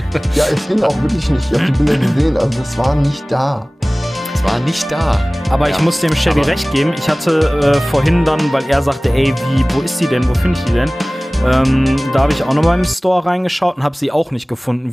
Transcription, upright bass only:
Already playing: F2
0.90 C2
1.22 C2
2.41 A#1
3.83 A#1
5.01 C2
5.14 F2
6.12 C2
6.44 C2
7.62 A#1
8.72 D#2
9.05 A#1
10.23 C2
10.36 F2
11.33 C2
11.66 C2
12.84 A#1

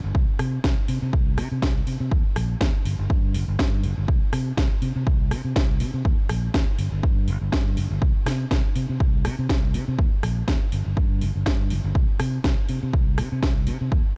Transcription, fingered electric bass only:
0.04 G1
0.15 C2
0.28 muted fingered electric bass stroke
0.39 C3
0.64 C2
0.89 C3
1.02 C3
1.13 C2
1.38 C3
1.52 C3
1.62 C2
1.87 C3
2.00 C3
2.12 D#2
2.36 A#1
2.61 D#2
2.85 G1
2.99 G1
3.10 G2
3.34 G1
3.48 G1
3.59 G2
3.84 G1
3.98 G1
4.08 C2
4.22 muted fingered electric bass stroke
4.33 C3
4.57 C2
4.82 C3
4.96 C3
5.07 C2
5.31 C3
5.45 C3
5.56 C2
5.80 C3
5.94 C3
6.05 D#2
6.30 A#1
6.54 D#2
6.79 G1
6.92 G1
7.03 G2
7.28 G1
7.41 G1
7.53 G2
7.77 G1
7.91 G1
8.02 C2
8.15 muted fingered electric bass stroke
8.26 C3
8.51 C2
8.76 C3
8.89 C3
9.00 C2
9.25 C3
9.39 C3
9.49 C2
9.74 C3
9.88 C3
9.99 D#2
10.23 A#1
10.48 D#2
10.73 G1
10.86 G1
10.97 G2
11.22 G1
11.35 G1
11.46 G2
11.71 G1
11.84 G1
11.95 C2
12.09 muted fingered electric bass stroke
12.20 C3
12.44 C2
12.69 C3
12.83 C3
12.93 C2
13.19 C3
13.32 C3
13.43 C2
13.67 C3
13.81 C3
13.92 D#2

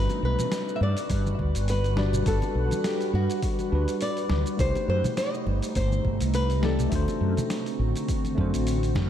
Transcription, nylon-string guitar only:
Already playing: B4
0.25 B4
0.76 E5
0.83 D5
1.70 B4
2.28 A4
2.86 G4
3.15 F#4
4.02 D5
4.60 C5
4.90 C5
5.18 D#5
5.76 C5
6.35 B4
6.64 A4

